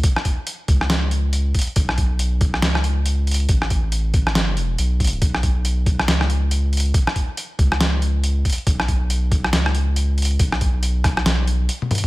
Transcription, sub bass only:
X:1
M:4/4
L:1/8
Q:"Swing 16ths" 1/4=139
K:Amix
V:1 name="Sub bass" clef=bass
z3 C,,4 z | B,,,4 C,,4 | A,,,6 B,,,2 | B,,,4 C,,4 |
z3 C,,4 z | B,,,4 C,,4 | B,,,4 B,,,2 z2 |]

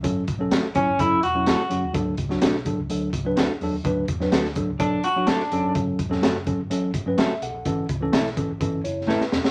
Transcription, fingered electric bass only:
X:1
M:4/4
L:1/16
Q:1/4=126
K:D
V:1 name="Fingered electric bass" clef=bass
F,,,2 B,,,2 A,,,3 G,,, F,,,2 E,,,3 z F,,, _E,, | D,,2 C,,2 B,,,3 C,, D,,2 C,,2 D,, z E,, _E,, | D,,2 E,,2 D,,3 C,, B,,,2 A,,,3 z F,,, G,,, | F,,,2 E,,,2 F,,,3 G,,, A,,,2 G,,,2 A,,, z B,,, _B,,, |
A,,,2 C,,2 B,,,3 A,,, G,,,2 F,,,3 z E,,, ^G,,, |]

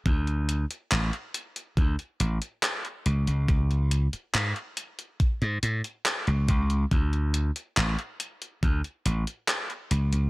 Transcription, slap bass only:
X:1
M:4/4
L:1/16
Q:1/4=70
K:Dlyd
V:1 name="Slap bass" clef=bass
D,,3 z A,,, z3 D,, z A,,, z3 C,, C,, | C,,3 z G,, z4 G,, A,, z2 C,, z2 | D,,3 z A,,, z3 D,, z A,,, z3 C,, C,, |]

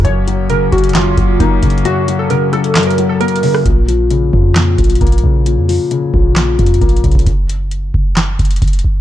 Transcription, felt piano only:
X:1
M:4/4
L:1/8
Q:1/4=133
K:Bbm
V:1 name="Felt piano" clef=bass
G,, G, D, G, G,, G, B, D, | G,, G, D, G, G,, G, B, D, | B,, F, D, F, B,, F, B, D, | B,, F, D, F, B,, F, B, D, |
z8 |]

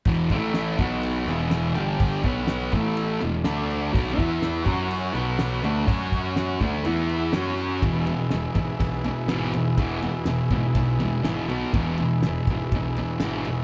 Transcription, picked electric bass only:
X:1
M:4/4
L:1/8
Q:1/4=123
K:F#dor
V:1 name="Picked electric bass" clef=bass
E,,, A,,,2 B,,,2 E,,,2 =G,,,- | =G,,, B,,,2 A,,,2 E,,, =D,,2 | B,,, E,,2 F,,2 B,,,2 =D,, | F,,3 =D,, E,,2 F,,2 |
[K:E] E,,,2 E,,, G,,, B,,,2 G,,,2 | E,,,2 E,,, G,,, B,,,2 G,,, B,,, | E,,,2 E,,, G,,, B,,,2 G,,,2 |]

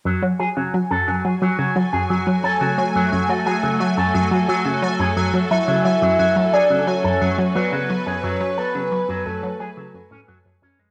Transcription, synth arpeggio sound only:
X:1
M:4/4
L:1/16
Q:1/4=88
K:F#m
V:1 name="Synth arpeggio sound" clef=bass
F,, F, F, C, F, F,, F,, F, F, C, F, F,, F,, F, F, C, | F, F,, F,, F, F, C, F, F,, F,, F, F, C, F, F,, F,, F, | F, C, F, F,, F,, F, F, C, F, F,, F,, F, F, C, F, F,, | F,, F, F, C, F, F,, F,, F, F, C, F,, A,, F,, F,, F,, F,, |]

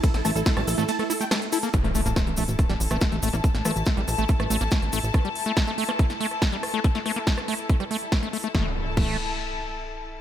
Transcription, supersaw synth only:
X:1
M:4/4
L:1/16
Q:1/4=141
K:none
V:1 name="Supersaw synth"
A A a A A a A A a A A g A z A A | z16 | z16 | z16 |
z16 | z16 |]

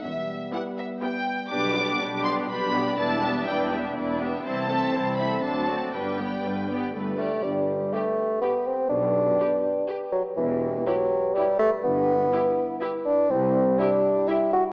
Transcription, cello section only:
X:1
M:3/4
L:1/8
Q:1/4=123
K:Em
V:1 name="Cello section" clef=bass
E,,2 z4 | [K:G] B,,2 B,,2 B,,2 | E,,2 E,,2 E,,2 | C,,2 C,,2 D,,2 |
G,,2 G,,2 G,,2 | G,,2 z4 | B,,2 z4 | E,,2 z4 |
G,,2 z4 | C,,2 z4 |]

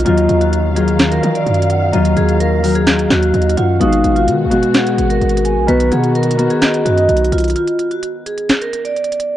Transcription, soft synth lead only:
X:1
M:4/4
L:1/8
Q:1/4=128
K:Ebm
V:1 name="Soft synth lead"
e2 z2 f3 g | z f z4 e g | f2 z2 g3 a | z ^f z2 ^d4 |
z8 |]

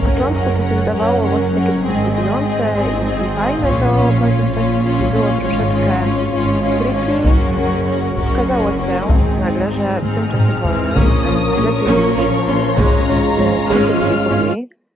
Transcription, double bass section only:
X:1
M:6/8
L:1/8
Q:3/8=66
K:Bbm
V:1 name="Double bass section" clef=bass
G,,,3 G,,,3 | A,,,3 A,,,3 | B,,,3 B,,,3 | A,,,3 A,,,3 |
G,,,3 G,,,3 | A,,,3 A,,,3 | B,,, B,,, B,,, B,,, B,,, B,,, | A,,, A,,, A,,, A,,, A,,, A,,, |]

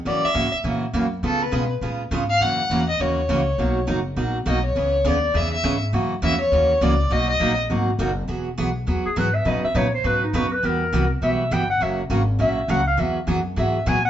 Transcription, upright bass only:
X:1
M:4/4
L:1/8
Q:"Swing" 1/4=204
K:B
V:1 name="Upright bass" clef=bass
F,, z G,, z A,,2 F,,2 | C,2 B,,2 A,,2 G,,2 | F,,2 E,,2 D,,2 C,,2 | B,,,2 F,,,2 A,,,2 B,,,2 |
C,,2 D,,2 E,,2 G,,2 | F,,2 E,,2 D,,2 C,,2 | B,,,2 A,,,2 G,,,2 F,,,2 | E,,,2 B,,,2 E,, z G,,2 |
B,, z A,,2 G,,2 F,,2 | E,,2 =C,,2 B,,,2 =G,,,2 | F,,,2 G,,,2 A,,,2 C,,2 | E,,2 F,,2 G,,2 A,,2 |]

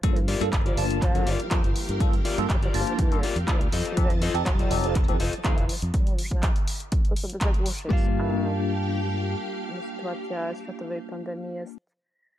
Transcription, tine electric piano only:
X:1
M:4/4
L:1/16
Q:1/4=122
K:Gm
V:1 name="Tine electric piano"
[B,DFA] z2 [B,DFA] z2 [B,DFa]3 [B,DFA] z2 [B,DFA] z3 | [B,DFA] z2 [B,DFA] z2 [B,DFa]3 [B,DFA] z2 [B,DFA] z3 | [CEGA] z2 [CEGA] z2 [CEGA]3 [CEGA] z2 [CEGA] z3 | z16 |
[B,DFa]16- | [B,DFa]16 |]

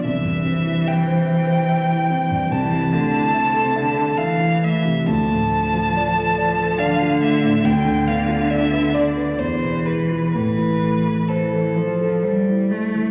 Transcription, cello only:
X:1
M:3/4
L:1/8
Q:1/4=70
K:C
V:1 name="Cello" clef=bass
E,6 | [K:Am] E, D, C, D, E,2 | F,4 D,2 | D,4 E,2 |
E,2 E, F, G, A, |]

